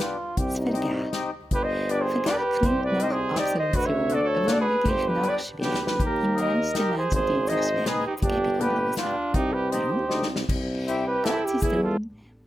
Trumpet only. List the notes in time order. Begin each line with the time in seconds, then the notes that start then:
1.54 G4
1.64 C5
1.92 B4
2.02 G#4
2.29 B4
2.38 G4
2.65 G4
2.85 B4
3.03 C5
3.12 G#4
3.40 G4
3.59 C5
3.76 F#4
3.85 C#5
4.13 A4
4.23 A4
4.49 A4
4.60 G#4
4.85 G4
5.07 G4
5.25 B4
5.64 G4
5.83 G4
5.98 G4
6.38 A#4
6.77 G4
6.98 G#4
7.15 G#4
7.50 C5
7.88 G#4
8.07 D#4
8.22 D4
8.61 G4
8.97 D4
9.34 D#4
9.54 G4
9.71 G4
11.07 G4
11.27 E4
11.46 E4
11.62 E4
11.84 F4